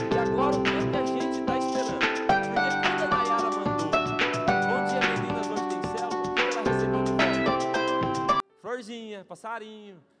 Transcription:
0.00 0.37 C4 medium
0.00 0.65 E4 medium
0.00 0.11 A4 medium
0.11 0.87 C2 medium
0.11 2.34 C3 medium
0.11 2.01 A4 medium
0.11 kick loud
0.11 mid tom medium
0.11 cabasa medium
0.25 cabasa soft
0.38 0.92 C4 medium
0.53 mid tom medium
0.53 cabasa medium
0.65 1.20 E4 medium
0.65 clap medium
0.65 cabasa medium
0.80 mid tom medium
0.80 cabasa soft
0.84 mid tom medium
0.87 mid tom soft
0.90 1.47 C4 medium
0.90 kick loud
0.90 mid tom soft
1.07 cabasa medium
1.20 1.74 E4 medium
1.20 cabasa medium
1.34 cabasa soft
1.47 2.36 C4 medium
1.47 kick loud
1.61 cabasa soft
1.64 cabasa soft
1.68 cabasa soft
1.72 cabasa soft
1.75 3.32 E4 medium
1.75 cabasa medium
1.78 cabasa medium
1.82 cabasa medium
1.85 kick medium
1.85 cabasa medium
2.02 3.34 A4 medium
2.02 clap medium
2.16 cabasa medium
2.29 3.05 G1 medium
2.29 4.47 G3 medium
2.29 4.20 B4 medium
2.29 2.37 G5 loud
2.29 kick loud
2.29 cabasa medium
2.43 open hi-hat soft
2.43 cabasa soft
2.56 3.10 D4 medium
2.56 3.13 F#5 loud
2.71 open hi-hat medium
2.71 cabasa medium
2.84 3.38 F#4 medium
2.84 clap medium
2.84 cabasa medium
2.98 open hi-hat soft
2.98 cabasa soft
3.11 3.65 D4 medium
3.11 3.93 D5 medium
3.11 kick loud
3.25 open hi-hat medium
3.25 cabasa medium
3.38 3.93 F#4 medium
3.38 cabasa medium
3.52 open hi-hat soft
3.52 cabasa soft
3.65 4.14 D1 medium
3.65 4.74 D4 medium
3.65 kick medium
3.65 mid tom medium
3.79 open hi-hat medium
3.79 cabasa medium
3.93 5.02 F#4 medium
3.93 4.49 E5 medium
3.93 cabasa medium
4.06 kick medium
4.06 mid tom medium
4.06 cabasa soft
4.20 4.48 B4 medium
4.20 clap medium
4.34 mid tom medium
4.34 open hi-hat medium
4.34 cabasa medium
4.48 5.23 G1 medium
4.48 6.66 G3 medium
4.48 6.37 B4 medium
4.48 5.53 F#5 medium
4.48 kick loud
4.48 mid tom medium
4.48 cabasa medium
4.62 open hi-hat soft
4.62 cabasa soft
4.75 5.29 D4 medium
4.89 open hi-hat medium
4.89 cabasa medium
5.02 5.56 F#4 medium
5.02 clap medium
5.02 cabasa medium
5.16 mid tom medium
5.16 open hi-hat soft
5.16 cabasa soft
5.30 5.83 D4 medium
5.30 kick loud
5.43 open hi-hat medium
5.43 cabasa medium
5.56 6.11 F#4 medium
5.56 cabasa medium
5.70 open hi-hat soft
5.70 cabasa soft
5.84 7.52 D4 medium
5.84 kick loud
5.98 open hi-hat medium
5.98 cabasa medium
6.11 7.57 F#4 medium
6.11 cabasa medium
6.24 kick medium
6.24 cabasa soft
6.38 6.72 B4 medium
6.38 clap medium
6.52 open hi-hat medium
6.52 cabasa medium
6.65 7.41 C2 medium
6.65 8.40 C3 medium
6.65 8.40 A4 medium
6.65 kick loud
6.65 cabasa medium
6.72 open hi-hat soft
6.79 cabasa soft
6.93 7.47 C4 medium
7.06 open hi-hat medium
7.06 cabasa medium
7.19 7.75 E4 medium
7.19 7.45 E5 loud
7.19 clap medium
7.19 cabasa medium
7.33 open hi-hat soft
7.33 cabasa soft
7.46 8.02 C4 medium
7.46 7.54 D5 medium
7.46 kick medium
7.60 open hi-hat medium
7.60 cabasa medium
7.74 8.29 E4 medium
7.74 8.28 C5 medium
7.74 cabasa medium
7.88 open hi-hat soft
7.88 cabasa soft
8.01 8.40 G1 medium
8.01 8.40 C4 medium
8.01 kick loud
8.01 mid tom medium
8.15 open hi-hat medium
8.15 cabasa medium
8.29 8.40 E4 medium
8.29 8.40 D5 loud
8.29 cabasa medium

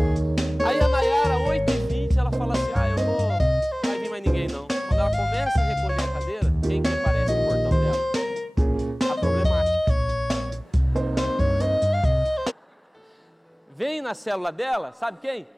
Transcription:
0.00 0.65 D#2 loud
0.00 0.54 D#3 medium
0.00 0.54 A#3 medium
0.00 0.16 G#4 medium
0.00 0.55 G#4 medium
0.00 0.55 C#5 medium
0.16 closed hi-hat medium
0.37 snare loud
0.37 closed hi-hat medium
0.59 0.74 D#3 medium
0.59 0.74 A#3 medium
0.59 0.75 G#4 medium
0.59 0.79 C#5 medium
0.59 0.75 C#5 medium
0.59 closed hi-hat soft
0.80 1.00 C5 medium
0.80 kick medium
0.80 closed hi-hat medium
1.01 1.62 A#4 medium
1.01 closed hi-hat medium
1.24 1.42 D#2 medium
1.24 closed hi-hat medium
1.46 1.65 G#1 medium
1.46 1.68 C#5 loud
1.46 closed hi-hat medium
1.67 1.87 A#1 medium
1.67 2.07 A#4 medium
1.67 snare loud
1.67 closed hi-hat medium
1.89 2.09 C2 medium
1.89 closed hi-hat soft
2.10 2.64 C2 medium
2.10 kick medium
2.10 closed hi-hat medium
2.32 2.47 C3 medium
2.32 2.47 A#3 medium
2.32 2.47 D#4 medium
2.32 2.47 C5 medium
2.32 closed hi-hat medium
2.54 2.77 C5 medium
2.54 snare medium
2.54 closed hi-hat medium
2.75 3.11 G2 medium
2.75 2.99 C#5 medium
2.75 kick medium
2.75 closed hi-hat medium
2.96 3.12 C3 medium
2.96 3.12 A#3 medium
2.96 3.12 D#4 medium
2.96 3.12 C5 medium
2.96 3.31 D#5 medium
2.96 snare soft
2.96 closed hi-hat medium
3.18 3.36 G2 medium
3.18 closed hi-hat medium
3.30 3.39 F5 medium
3.40 3.58 C3 medium
3.40 3.73 D#5 medium
3.40 kick medium
3.40 closed hi-hat medium
3.62 closed hi-hat medium
3.72 3.85 C5 medium
3.83 4.15 A#4 medium
3.83 snare medium
3.83 closed hi-hat medium
4.04 closed hi-hat soft
4.26 4.44 C#2 medium
4.26 4.41 C#3 medium
4.26 4.41 G#3 medium
4.26 4.41 F4 medium
4.26 4.42 C5 medium
4.26 kick medium
4.26 closed hi-hat medium
4.48 snare soft
4.48 closed hi-hat soft
4.69 4.93 C#5 medium
4.69 snare medium
4.69 closed hi-hat medium
4.91 5.44 G#1 medium
4.91 5.15 D#5 medium
4.91 kick medium
4.91 closed hi-hat medium
5.12 5.45 F5 medium
5.12 closed hi-hat medium
5.34 closed hi-hat medium
5.46 5.56 G5 medium
5.55 6.27 C#2 medium
5.55 5.87 F5 medium
5.55 kick loud
5.55 closed hi-hat medium
5.77 closed hi-hat medium
5.89 6.02 C#5 medium
5.98 6.32 C5 medium
5.98 snare medium
5.98 closed hi-hat medium
6.21 closed hi-hat medium
6.42 6.95 D#2 medium
6.42 kick medium
6.42 closed hi-hat medium
6.63 6.78 D#3 medium
6.63 6.78 A#3 medium
6.63 6.79 F4 medium
6.63 6.79 G4 medium
6.63 closed hi-hat medium
6.85 7.25 C#5 medium
6.85 snare medium
6.85 closed hi-hat medium
7.06 7.42 A#1 medium
7.06 kick medium
7.06 closed hi-hat soft
7.27 7.88 D#3 medium
7.27 7.88 A#3 medium
7.27 7.89 F4 medium
7.27 7.89 G4 medium
7.27 7.69 D#5 medium
7.27 closed hi-hat medium
7.49 7.68 A#1 medium
7.49 closed hi-hat medium
7.71 7.89 D#3 medium
7.71 8.12 C5 medium
7.71 kick medium
7.71 closed hi-hat medium
7.93 snare soft
7.93 closed hi-hat soft
8.14 8.45 A#4 medium
8.14 snare medium
8.14 closed hi-hat medium
8.36 closed hi-hat soft
8.57 8.75 A#1 medium
8.57 8.88 A#2 medium
8.57 8.88 A#3 medium
8.57 8.88 C#4 medium
8.57 8.88 G#4 medium
8.57 kick loud
8.57 closed hi-hat medium
8.79 closed hi-hat medium
9.01 9.16 C5 medium
9.01 snare medium
9.01 closed hi-hat medium
9.17 9.25 D#5 medium
9.22 9.76 F2 medium
9.22 9.37 A#2 medium
9.22 9.38 A#3 medium
9.22 9.38 C#4 medium
9.22 9.38 G#4 medium
9.22 9.44 C#5 medium
9.22 closed hi-hat medium
9.44 9.91 D#5 medium
9.44 kick medium
9.44 closed hi-hat medium
9.66 closed hi-hat medium
9.87 10.59 A#1 medium
9.87 10.53 C#5 medium
9.87 kick medium
9.87 closed hi-hat medium
10.09 closed hi-hat soft
10.30 snare medium
10.30 closed hi-hat medium
10.52 closed hi-hat medium
10.73 11.27 C2 medium
10.73 kick medium
10.73 closed hi-hat medium
10.95 11.56 C3 medium
10.95 11.56 A#3 medium
10.95 11.56 D#4 medium
10.95 11.56 C5 medium
10.95 closed hi-hat soft
11.17 11.41 C5 medium
11.17 snare medium
11.17 closed hi-hat medium
11.39 11.74 G2 medium
11.39 11.62 C#5 medium
11.39 kick medium
11.39 closed hi-hat medium
11.60 11.75 C3 medium
11.60 11.75 A#3 medium
11.60 11.76 D#4 soft
11.60 11.76 C5 medium
11.60 11.95 D#5 medium
11.60 closed hi-hat medium
11.82 12.00 G2 medium
11.82 closed hi-hat medium
11.93 12.06 F5 medium
12.03 12.21 C3 medium
12.03 12.39 D#5 medium
12.03 kick loud
12.03 closed hi-hat medium
12.25 closed hi-hat soft
12.37 12.50 C5 medium
12.46 12.52 A#4 medium
12.46 snare loud
12.46 closed hi-hat medium

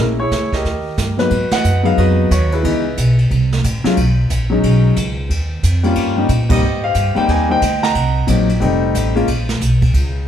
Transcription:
0.00 0.30 A#1 medium
0.00 0.16 G#3 soft
0.00 0.17 A#3 soft
0.00 0.17 C#4 medium
0.00 0.17 E4 medium
0.20 0.63 E4 medium
0.20 0.63 G#4 medium
0.20 0.54 C#5 medium
0.31 0.64 C#2 medium
0.31 kick soft
0.31 snare soft
0.31 hi-hat pedal soft
0.53 1.17 G4 medium
0.53 1.17 A#4 medium
0.53 0.95 D#5 medium
0.53 kick soft
0.53 snare soft
0.64 0.97 D#2 medium
0.64 brush sweep soft
0.64 kick soft
0.64 snare soft
0.97 1.30 G2 medium
0.97 kick soft
0.97 snare medium
0.97 hi-hat pedal soft
1.17 1.29 G#2 medium
1.17 1.29 F#3 medium
1.17 1.30 A#3 medium
1.17 1.30 B3 medium
1.17 1.30 D#4 medium
1.17 1.83 F#4 medium
1.17 1.50 B4 loud
1.17 snare soft
1.30 1.50 G#2 medium
1.30 kick soft
1.30 ride medium
1.51 1.98 B4 medium
1.51 1.97 D#5 medium
1.51 1.87 F#5 loud
1.51 muted upright bass stroke soft
1.51 snare medium
1.51 ride medium
1.64 1.97 F#2 medium
1.64 hi-hat pedal medium
1.83 2.27 F#3 medium
1.83 2.28 G#3 medium
1.83 2.28 B3 medium
1.83 2.28 D#4 medium
1.83 1.98 F5 loud
1.83 ride soft
1.98 2.30 F2 medium
1.98 2.61 F#4 medium
1.98 2.51 B4 medium
1.98 2.29 D#5 medium
1.98 kick soft
1.98 ride medium
2.31 2.63 D#2 loud
2.31 2.53 C#5 medium
2.31 kick soft
2.31 hi-hat pedal medium
2.31 ride medium
2.52 3.15 E4 medium
2.52 3.15 G#4 medium
2.52 3.15 B4 medium
2.52 ride soft
2.63 2.96 C#2 medium
2.63 2.82 E3 medium
2.63 2.83 G#3 medium
2.63 2.83 B3 medium
2.63 2.83 D#4 medium
2.63 kick soft
2.63 ride medium
2.97 3.30 B1 medium
2.97 kick soft
2.97 hi-hat pedal medium
2.97 ride medium
3.18 ride soft
3.31 3.63 C2 medium
3.31 kick soft
3.31 ride medium
3.53 snare medium
3.64 3.83 A1 medium
3.64 kick soft
3.64 hi-hat pedal medium
3.64 ride medium
3.84 3.96 F#3 medium
3.84 3.96 G#3 medium
3.84 3.96 C#4 medium
3.84 3.97 F4 medium
3.84 muted upright bass stroke soft
3.84 snare medium
3.84 ride soft
3.97 4.29 B1 medium
3.97 kick soft
3.97 ride medium
4.30 4.62 A#1 medium
4.30 kick soft
4.30 hi-hat pedal medium
4.30 ride medium
4.50 4.93 F#3 medium
4.50 4.94 G#3 medium
4.50 4.94 C#4 medium
4.50 4.95 D#4 medium
4.63 4.96 B1 medium
4.63 kick soft
4.63 ride medium
4.96 5.29 C#2 medium
4.96 kick soft
4.96 hi-hat pedal medium
4.96 ride medium
5.30 5.62 D#2 medium
5.30 kick soft
5.30 ride medium
5.63 5.95 F2 medium
5.63 kick soft
5.63 hi-hat pedal medium
5.63 ride medium
5.83 6.15 G3 medium
5.83 6.15 A#3 medium
5.83 6.16 C#4 medium
5.83 6.16 F4 medium
5.83 ride soft
5.96 kick soft
5.96 ride medium
6.17 6.28 G3 medium
6.17 6.28 A#3 medium
6.17 6.28 C#4 medium
6.17 6.29 D#4 medium
6.29 6.61 A#2 medium
6.29 kick soft
6.29 hi-hat pedal soft
6.29 ride medium
6.49 6.61 G3 medium
6.49 6.61 A#3 medium
6.49 6.61 C4 medium
6.49 6.62 D#4 medium
6.49 7.14 G4 medium
6.49 6.83 C5 medium
6.49 6.85 D#5 medium
6.49 kick medium
6.49 crash medium
6.61 6.94 G#2 medium
6.84 7.28 C5 medium
6.84 7.15 F5 loud
6.95 7.15 G2 medium
6.95 kick soft
6.95 hi-hat pedal medium
6.95 ride medium
7.15 7.47 G3 medium
7.15 7.47 A#3 medium
7.15 7.48 C4 medium
7.15 7.48 D#4 medium
7.15 7.30 G5 medium
7.15 muted upright bass stroke soft
7.15 ride soft
7.28 7.61 D#2 medium
7.28 7.50 C5 medium
7.28 7.49 D#5 medium
7.28 7.49 G#5 medium
7.28 kick soft
7.28 ride medium
7.49 7.60 G3 medium
7.49 7.60 A#3 medium
7.49 7.61 C4 medium
7.49 7.61 D#4 medium
7.49 7.93 C5 medium
7.49 7.82 D#5 medium
7.49 7.85 G5 loud
7.62 7.94 D2 loud
7.62 kick soft
7.62 hi-hat pedal medium
7.62 ride medium
7.83 8.46 D#5 medium
7.83 8.45 F#5 medium
7.83 8.45 A#5 loud
7.83 snare medium
7.95 8.27 C2 medium
7.95 kick soft
7.95 ride medium
8.27 8.60 A#1 medium
8.27 8.47 F#3 medium
8.27 8.47 A#3 medium
8.27 8.47 C4 medium
8.27 8.48 D#4 medium
8.27 kick soft
8.27 hi-hat pedal soft
8.27 ride medium
8.49 ride soft
8.60 8.94 F1 medium
8.60 9.11 G3 medium
8.60 9.12 A3 medium
8.60 9.12 C4 medium
8.60 9.12 D#4 medium
8.60 kick soft
8.60 ride medium
8.95 9.27 A1 loud
8.95 kick soft
8.95 hi-hat pedal medium
8.95 ride medium
9.15 9.26 G#3 medium
9.15 9.27 A#3 medium
9.15 9.27 C#4 medium
9.15 9.27 F4 medium
9.15 ride soft
9.28 9.60 A#1 medium
9.28 kick soft
9.28 ride medium
9.49 snare medium
9.61 9.93 B1 medium
9.61 kick soft
9.61 hi-hat pedal medium
9.61 ride medium
9.82 kick medium
9.82 ride medium
9.94 10.26 C#2 medium
9.94 kick soft
9.94 ride medium

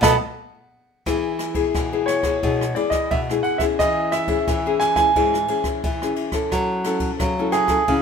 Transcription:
0.01 0.15 B2 loud
0.01 0.15 F#3 medium
0.01 0.14 A3 medium
0.01 0.15 B3 loud
0.01 0.14 A4 medium
0.01 0.14 B4 medium
0.01 0.14 D#5 medium
0.01 0.14 F#5 medium
0.01 0.14 A5 medium
0.01 0.14 B5 medium
0.01 kick medium
0.01 snare medium
1.06 1.71 E3 medium
1.06 1.52 B3 medium
1.06 1.52 E4 medium
1.06 1.53 G#4 medium
1.06 kick medium
1.06 cross-stick medium
1.06 ride soft
1.39 cross-stick medium
1.39 ride soft
1.54 1.85 B3 medium
1.54 1.85 E4 medium
1.54 1.85 G#4 medium
1.54 kick medium
1.54 ride medium
1.74 2.39 B2 medium
1.74 2.33 E3 medium
1.74 kick medium
1.74 cross-stick medium
1.74 ride soft
1.92 2.21 B3 medium
1.92 2.21 E4 soft
1.92 2.21 G#4 medium
2.06 2.72 C#5 medium
2.06 cross-stick medium
2.06 ride soft
2.23 2.36 B3 medium
2.23 2.36 E4 soft
2.23 2.37 G#4 medium
2.23 kick medium
2.23 cross-stick medium
2.23 ride soft
2.43 2.72 B2 medium
2.43 3.08 E3 medium
2.43 2.63 B3 medium
2.43 2.63 E4 medium
2.43 2.63 G#4 medium
2.43 kick medium
2.43 ride soft
2.61 cross-stick medium
2.75 3.22 B3 medium
2.75 3.22 E4 medium
2.75 3.23 G#4 medium
2.75 2.94 D5 medium
2.75 ride soft
2.90 3.10 D#5 medium
2.90 kick medium
2.90 cross-stick medium
2.90 ride soft
3.11 3.76 B2 soft
3.11 3.19 E5 medium
3.11 kick medium
3.11 ride soft
3.29 3.58 B3 medium
3.29 3.58 E4 medium
3.29 3.58 G#4 medium
3.29 cross-stick medium
3.43 3.62 F#5 medium
3.43 ride soft
3.58 4.24 C#4 medium
3.58 4.24 E4 medium
3.58 4.24 G#4 medium
3.58 3.63 E5 medium
3.58 kick medium
3.58 cross-stick medium
3.58 ride soft
3.79 4.45 E3 medium
3.79 4.11 D#5 medium
3.79 kick medium
3.79 cross-stick medium
3.79 ride soft
4.12 4.83 E5 medium
4.12 cross-stick medium
4.12 ride soft
4.28 4.58 C#4 medium
4.28 4.58 E4 medium
4.28 4.58 G#4 medium
4.28 kick medium
4.28 ride medium
4.47 5.12 E3 medium
4.47 kick medium
4.47 cross-stick medium
4.47 ride soft
4.66 4.94 C#4 medium
4.66 4.94 E4 medium
4.66 4.94 G#4 medium
4.80 4.95 G#5 loud
4.80 cross-stick medium
4.80 ride soft
4.96 5.09 C#4 medium
4.96 5.09 E4 medium
4.96 5.10 G#4 medium
4.96 5.62 G#5 loud
4.96 kick medium
4.96 cross-stick medium
4.96 ride soft
5.16 5.45 G#2 medium
5.16 5.81 E3 medium
5.16 5.36 C#4 medium
5.16 5.36 E4 medium
5.16 5.36 G#4 medium
5.16 kick medium
5.16 ride soft
5.34 cross-stick medium
5.48 5.81 C#4 medium
5.48 5.81 E4 medium
5.48 5.82 G#4 medium
5.48 ride soft
5.64 kick medium
5.64 cross-stick medium
5.64 ride soft
5.84 6.49 E3 soft
5.84 kick medium
5.84 ride medium
6.02 6.30 C#4 medium
6.02 6.30 E4 medium
6.02 6.31 G#4 medium
6.02 cross-stick medium
6.16 ride soft
6.32 6.84 C#4 medium
6.32 6.85 E4 medium
6.32 6.85 A4 medium
6.32 kick medium
6.32 cross-stick medium
6.32 ride soft
6.51 7.17 F#3 medium
6.51 kick medium
6.51 cross-stick medium
6.51 ride soft
6.84 7.31 C#4 medium
6.84 7.32 E4 medium
6.84 7.32 A4 medium
6.84 cross-stick medium
6.84 ride soft
7.00 kick medium
7.00 ride medium
7.19 7.85 C#3 medium
7.19 7.78 F#3 medium
7.19 kick medium
7.19 cross-stick medium
7.19 ride soft
7.39 7.67 C#4 medium
7.39 7.67 E4 medium
7.39 7.67 A4 medium
7.52 8.02 G#4 medium
7.52 cross-stick medium
7.52 ride soft
7.68 7.81 C#4 medium
7.68 7.82 E4 medium
7.68 7.82 A4 medium
7.68 kick medium
7.68 cross-stick medium
7.68 ride soft
7.88 8.02 C#3 medium
7.88 8.02 F#3 medium
7.88 8.02 C#4 soft
7.88 8.02 E4 medium
7.88 kick medium
7.88 ride soft

